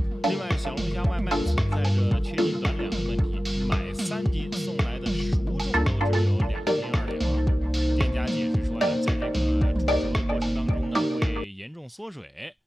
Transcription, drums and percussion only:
0.24 mid tom medium
0.24 open hi-hat medium
0.51 kick loud
0.51 cross-stick medium
0.77 mid tom loud
0.77 open hi-hat medium
1.04 kick loud
1.19 mid tom medium
1.31 open hi-hat medium
1.31 low woodblock medium
1.58 kick loud
1.58 cross-stick medium
1.72 low woodblock medium
1.85 open hi-hat medium
1.85 low woodblock medium
2.11 kick loud
2.38 mid tom medium
2.38 open hi-hat medium
2.65 kick loud
2.65 cross-stick medium
2.92 mid tom medium
2.92 open hi-hat medium
3.19 kick loud
3.45 open hi-hat medium
3.72 kick loud
3.72 cross-stick medium
3.99 mid tom medium
3.99 open hi-hat medium
4.26 kick loud
4.52 mid tom medium
4.52 open hi-hat medium
4.79 kick loud
4.79 cross-stick medium
5.06 mid tom medium
5.06 open hi-hat medium
5.33 kick loud
5.47 mid tom medium
5.60 open hi-hat medium
5.60 low woodblock medium
5.86 kick loud
5.86 cross-stick medium
6.01 low woodblock medium
6.13 open hi-hat medium
6.13 low woodblock medium
6.40 kick loud
6.67 mid tom medium
6.67 open hi-hat medium
6.93 kick loud
6.93 cross-stick medium
7.20 mid tom medium
7.20 open hi-hat medium
7.47 kick loud
7.74 open hi-hat medium
8.01 kick loud
8.01 cross-stick medium
8.27 mid tom medium
8.27 open hi-hat medium
8.54 kick loud
8.81 mid tom medium
8.81 open hi-hat medium
9.08 kick loud
9.08 cross-stick medium
9.35 mid tom medium
9.35 open hi-hat medium
9.61 kick loud
9.76 mid tom medium
9.88 open hi-hat medium
9.88 low woodblock medium
10.15 kick loud
10.15 cross-stick medium
10.29 low woodblock medium
10.42 open hi-hat medium
10.42 low woodblock medium
10.69 kick loud
10.95 mid tom medium
10.95 open hi-hat medium
11.22 kick loud
11.22 cross-stick medium

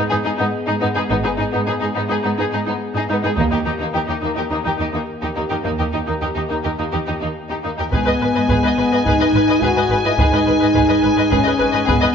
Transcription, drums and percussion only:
3.38 taiko medium
7.93 taiko medium
8.49 taiko medium
9.06 taiko medium
9.62 taiko medium
10.18 taiko medium
10.75 taiko medium
11.32 taiko medium
11.89 taiko medium

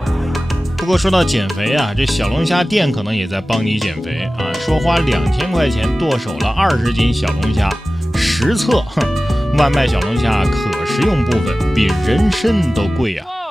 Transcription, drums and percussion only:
0.06 kick loud
0.06 shaker medium
0.35 finger snap medium
0.35 cross-stick medium
0.35 high agogo medium
0.35 shaker medium
0.50 finger snap medium
0.50 kick medium
0.50 cross-stick medium
0.50 shaker medium
0.65 shaker medium
0.78 finger snap medium
0.78 cross-stick loud
0.78 high agogo medium
0.92 kick loud
0.92 shaker medium
1.09 shaker medium
1.21 high agogo medium
1.21 shaker medium
1.49 finger snap medium
1.49 cross-stick medium
1.49 shaker medium
1.66 high agogo medium
1.66 shaker medium
1.79 finger snap medium
1.79 cross-stick medium
1.79 low woodblock medium
1.79 shaker medium
2.08 finger snap medium
2.08 cross-stick medium
2.08 shaker soft
2.23 high agogo medium
2.23 shaker medium
3.53 snare medium
3.81 snare medium
4.10 mid tom medium
4.25 mid tom medium
4.39 floor tom loud
4.54 snare medium
4.68 kick loud
4.68 shaker medium
4.97 finger snap medium
4.97 cross-stick medium
4.97 high agogo medium
4.97 shaker soft
5.12 finger snap medium
5.12 cross-stick medium
5.12 shaker medium
5.26 kick loud
5.26 low woodblock medium
5.26 shaker medium
5.40 finger snap medium
5.40 cross-stick loud
5.40 high agogo medium
5.54 shaker medium
5.71 shaker medium
5.83 kick loud
5.83 high agogo medium
5.83 shaker medium
6.11 finger snap medium
6.11 cross-stick medium
6.11 shaker medium
6.27 high agogo medium
6.27 shaker medium
6.40 finger snap medium
6.40 kick loud
6.40 cross-stick loud
6.40 low woodblock medium
6.40 shaker medium
6.70 finger snap medium
6.70 cross-stick loud
6.70 shaker soft
6.85 high agogo medium
6.85 shaker medium
6.99 kick loud
6.99 shaker medium
7.27 finger snap medium
7.27 cross-stick medium
7.27 high agogo medium
7.27 shaker medium
7.42 finger snap medium
7.42 cross-stick medium
7.42 shaker medium
7.57 kick loud
7.57 low woodblock medium
7.57 shaker medium
7.71 finger snap medium
7.71 cross-stick loud
7.71 high agogo medium
7.85 shaker medium
8.02 shaker medium
8.14 kick loud
8.14 high agogo medium
8.14 shaker medium
8.42 finger snap medium
8.42 cross-stick medium
8.42 shaker medium
8.58 high agogo medium
8.58 shaker medium
8.71 finger snap medium
8.71 kick loud
8.71 cross-stick loud
8.71 low woodblock medium
8.71 shaker medium
9.00 finger snap medium
9.00 cross-stick loud
9.00 shaker soft
9.16 high agogo medium
9.16 shaker medium
9.30 kick loud
9.30 shaker medium
9.58 finger snap medium
9.58 cross-stick medium
9.58 high agogo medium
9.58 shaker medium
9.73 finger snap medium
9.73 cross-stick medium
9.73 shaker medium
9.88 kick loud
9.88 low woodblock medium
9.88 shaker medium
10.01 finger snap medium
10.01 cross-stick loud
10.01 high agogo medium
10.16 shaker medium
10.32 shaker medium
10.44 kick loud
10.44 high agogo medium
10.44 shaker medium
10.73 finger snap medium
10.73 cross-stick medium
10.73 shaker medium
10.89 high agogo medium
10.89 shaker medium
11.02 finger snap medium
11.02 kick loud
11.02 cross-stick loud
11.02 low woodblock medium
11.02 shaker medium
11.31 finger snap medium
11.31 cross-stick medium
11.31 shaker soft
11.47 high agogo medium
11.47 shaker medium
11.60 kick loud
11.60 shaker medium
11.89 finger snap medium
11.89 cross-stick medium
11.89 open hi-hat medium
11.89 high agogo medium
11.89 shaker medium
12.04 shaker medium
12.18 kick loud
12.18 low woodblock medium
12.18 shaker medium
12.32 finger snap medium
12.32 cross-stick loud
12.32 high agogo medium
12.46 shaker medium
12.63 shaker medium
12.75 high agogo medium
12.75 shaker medium

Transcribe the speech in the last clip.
不过说到减肥啊，这小龙虾店可能也在帮你减肥啊，说花两千块钱剁手了二十斤小龙虾。实测，哼，外卖小龙虾可食用部分比人参都贵呀。